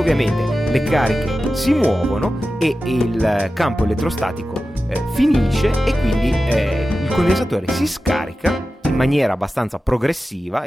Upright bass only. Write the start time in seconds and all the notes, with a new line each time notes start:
0.08 A1
0.66 F1
1.64 F2
2.03 C2
2.22 A#1
3.20 F2
3.78 D#2
4.75 A#1
5.14 G1
5.34 F1
6.31 C2
6.90 F2
7.28 F2
7.68 F2
8.06 F2
8.45 F2
8.85 F1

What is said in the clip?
ovviamente le cariche si muovono e il campo elettrostatico eh, finisce e quindi eh, il condensatore si scarica in maniera abbastanza progressiva,